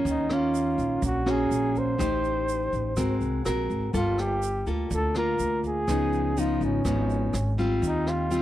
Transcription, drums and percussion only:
0.05 kick medium
0.05 closed hi-hat soft
0.05 shaker medium
0.29 cross-stick medium
0.29 closed hi-hat soft
0.29 shaker soft
0.53 closed hi-hat soft
0.53 shaker medium
0.78 kick soft
0.78 closed hi-hat soft
0.78 shaker soft
1.02 kick soft
1.02 closed hi-hat soft
1.02 shaker medium
1.26 cross-stick medium
1.26 closed hi-hat soft
1.26 shaker soft
1.51 closed hi-hat soft
1.51 shaker medium
1.75 kick soft
1.75 closed hi-hat soft
1.75 shaker soft
1.99 kick medium
1.99 cross-stick medium
1.99 closed hi-hat soft
1.99 shaker medium
2.23 closed hi-hat soft
2.23 shaker soft
2.48 closed hi-hat soft
2.48 shaker medium
2.72 kick soft
2.72 closed hi-hat soft
2.72 shaker soft
2.96 kick medium
2.96 cross-stick medium
2.96 closed hi-hat soft
2.96 shaker medium
3.21 closed hi-hat soft
3.21 shaker soft
3.45 cross-stick medium
3.45 closed hi-hat soft
3.45 shaker medium
3.70 kick soft
3.70 closed hi-hat soft
3.70 shaker soft
3.93 kick soft
3.93 closed hi-hat soft
3.93 shaker medium
4.18 cross-stick medium
4.18 closed hi-hat soft
4.18 shaker soft
4.42 closed hi-hat soft
4.42 shaker medium
4.66 kick soft
4.66 closed hi-hat soft
4.66 shaker soft
4.90 kick medium
4.90 closed hi-hat soft
4.90 shaker medium
5.14 cross-stick medium
5.14 closed hi-hat soft
5.14 shaker soft
5.39 closed hi-hat soft
5.39 shaker medium
5.64 kick soft
5.64 closed hi-hat soft
5.64 shaker soft
5.88 kick medium
5.88 cross-stick medium
5.88 closed hi-hat soft
5.88 shaker medium
6.12 closed hi-hat soft
6.12 shaker soft
6.36 closed hi-hat soft
6.36 shaker medium
6.60 kick soft
6.60 closed hi-hat soft
6.60 shaker soft
6.85 kick medium
6.85 cross-stick medium
6.85 closed hi-hat soft
6.85 shaker medium
7.09 closed hi-hat soft
7.09 shaker soft
7.33 cross-stick medium
7.33 closed hi-hat soft
7.33 shaker medium
7.58 kick soft
7.58 closed hi-hat soft
7.58 shaker soft
7.82 kick soft
7.82 closed hi-hat soft
7.82 shaker medium
8.06 cross-stick medium
8.06 closed hi-hat soft
8.06 shaker soft
8.31 closed hi-hat soft
8.31 shaker medium

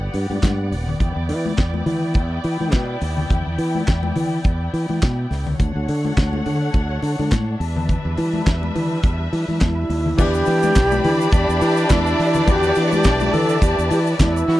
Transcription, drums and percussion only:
0.14 open hi-hat medium
0.14 muted conga soft
0.31 high conga medium
0.43 kick loud
0.43 snare loud
0.43 clap medium
0.43 closed hi-hat medium
0.43 muted conga soft
0.43 high conga medium
0.72 open hi-hat medium
0.88 low conga medium
1.00 kick medium
1.00 closed hi-hat medium
1.00 muted conga soft
1.00 low conga medium
1.29 open hi-hat medium
1.29 muted conga soft
1.46 high conga medium
1.57 kick loud
1.57 snare medium
1.57 clap medium
1.57 closed hi-hat medium
1.57 muted conga soft
1.74 high conga medium
1.86 open hi-hat medium
1.86 low conga medium
2.14 kick loud
2.14 closed hi-hat medium
2.14 muted conga soft
2.44 open hi-hat medium
2.60 high conga medium
2.72 kick loud
2.72 snare loud
2.72 clap medium
2.72 closed hi-hat medium
2.72 high conga medium
3.01 open hi-hat medium
3.01 muted conga soft
3.17 low conga medium
3.29 kick medium
3.29 closed hi-hat medium
3.29 muted conga soft
3.29 low conga medium
3.58 open hi-hat medium
3.75 high conga medium
3.87 kick loud
3.87 snare loud
3.87 clap medium
3.87 closed hi-hat medium
4.03 high conga medium
4.16 open hi-hat medium
4.16 muted conga soft
4.16 low conga medium
4.44 kick loud
4.44 closed hi-hat medium
4.44 muted conga soft
4.74 open hi-hat medium
4.89 high conga medium
5.01 kick loud
5.01 snare loud
5.01 clap medium
5.01 closed hi-hat medium
5.01 high conga medium
5.31 snare soft
5.31 open hi-hat medium
5.31 muted conga soft
5.46 low conga medium
5.59 kick medium
5.59 closed hi-hat soft
5.59 muted conga soft
5.59 low conga medium
5.88 open hi-hat medium
5.88 muted conga soft
6.05 high conga medium
6.17 kick loud
6.17 snare loud
6.17 clap medium
6.17 closed hi-hat medium
6.33 high conga medium
6.46 open hi-hat medium
6.46 muted conga soft
6.46 low conga medium
6.74 kick loud
6.74 closed hi-hat medium
7.02 open hi-hat medium
7.02 muted conga soft
7.20 high conga medium
7.31 kick loud
7.31 snare loud
7.31 clap medium
7.31 closed hi-hat medium
7.31 muted conga soft
7.31 high conga medium
7.61 open hi-hat medium
7.76 low conga medium
7.89 kick medium
7.89 closed hi-hat medium
7.89 muted conga soft
7.89 low conga medium
8.18 open hi-hat medium
8.18 muted conga soft
8.34 high conga medium
8.46 kick loud
8.46 snare medium
8.46 clap medium
8.46 closed hi-hat medium
8.46 muted conga soft
8.63 high conga medium
8.75 open hi-hat medium
8.75 low conga medium
9.03 kick loud
9.03 closed hi-hat medium
9.03 muted conga soft
9.33 open hi-hat medium
9.33 muted conga soft
9.50 high conga medium
9.61 kick loud
9.61 snare loud
9.61 clap medium
9.61 closed hi-hat medium
9.61 muted conga soft
9.61 high conga medium
9.90 open hi-hat medium
9.90 muted conga soft
10.06 low conga medium
10.18 kick loud
10.18 crash loud
10.18 muted conga soft
10.18 low conga medium
10.18 shaker medium
10.34 shaker medium
10.46 open hi-hat medium
10.46 muted conga soft
10.46 shaker medium
10.63 high conga medium
10.63 shaker medium
10.75 kick loud
10.75 snare loud
10.75 clap medium
10.75 closed hi-hat medium
10.75 muted conga soft
10.75 shaker medium
10.91 high conga medium
10.91 shaker medium
11.04 open hi-hat medium
11.04 muted conga soft
11.04 low conga medium
11.21 shaker medium
11.31 kick loud
11.31 closed hi-hat medium
11.31 muted conga soft
11.31 shaker medium
11.50 shaker medium
11.61 open hi-hat medium
11.61 muted conga soft
11.61 shaker medium
11.77 shaker medium
11.89 kick loud
11.89 snare loud
11.89 clap medium
11.89 closed hi-hat medium
11.89 muted conga soft
11.89 high conga medium
11.89 shaker medium
12.06 shaker medium
12.19 snare soft
12.19 open hi-hat medium
12.19 muted conga soft
12.34 low conga medium
12.34 shaker medium
12.47 kick loud
12.47 closed hi-hat medium
12.47 muted conga soft
12.47 low conga medium
12.47 shaker medium
12.63 shaker medium
12.75 open hi-hat medium
12.75 shaker medium
12.92 high conga medium
12.92 shaker soft
13.04 kick loud
13.04 snare loud
13.04 clap medium
13.04 closed hi-hat medium
13.04 muted conga soft
13.04 shaker medium
13.20 high conga medium
13.20 shaker soft
13.34 open hi-hat medium
13.34 muted conga soft
13.34 low conga medium
13.49 shaker medium
13.62 kick loud
13.62 closed hi-hat medium
13.62 shaker medium
13.79 shaker medium
13.91 open hi-hat medium
13.91 muted conga soft
13.91 shaker medium
14.07 shaker medium
14.19 kick loud
14.19 snare loud
14.19 clap medium
14.19 closed hi-hat medium
14.19 high conga medium
14.19 shaker medium
14.37 shaker medium
14.49 snare soft
14.49 open hi-hat medium

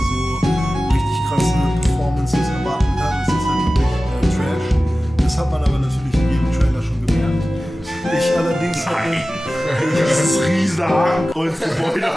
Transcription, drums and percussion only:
0.10 snare soft
0.25 snare soft
0.34 snare soft
0.43 snare loud
0.43 hi-hat pedal medium
0.73 snare soft
0.91 kick loud
0.91 snare soft
1.06 snare soft
1.20 snare soft
1.38 snare loud
1.38 hi-hat pedal medium
1.68 snare soft
1.85 kick loud
1.85 snare soft
2.00 snare soft
2.15 snare soft
2.33 snare loud
2.33 hi-hat pedal medium
2.63 snare soft
2.80 kick loud
2.80 snare soft
2.96 snare soft
3.10 snare soft
3.28 snare loud
3.28 hi-hat pedal medium
3.58 snare medium
3.67 floor tom medium
3.76 kick loud
3.76 snare soft
3.76 crash loud
3.91 snare soft
4.05 snare soft
4.23 kick medium
4.23 snare loud
4.23 hi-hat pedal medium
4.53 snare soft
4.71 kick loud
4.71 snare soft
4.86 snare soft
5.02 snare soft
5.19 kick medium
5.19 snare loud
5.19 hi-hat pedal medium
5.49 snare soft
5.66 kick loud
5.66 snare soft
5.82 snare soft
5.97 snare soft
6.14 kick medium
6.14 snare loud
6.14 hi-hat pedal medium
6.44 snare soft
6.61 kick loud
6.61 snare soft
6.76 snare soft
6.92 snare soft
7.09 kick medium
7.09 snare loud
7.09 hi-hat pedal medium
7.39 snare soft

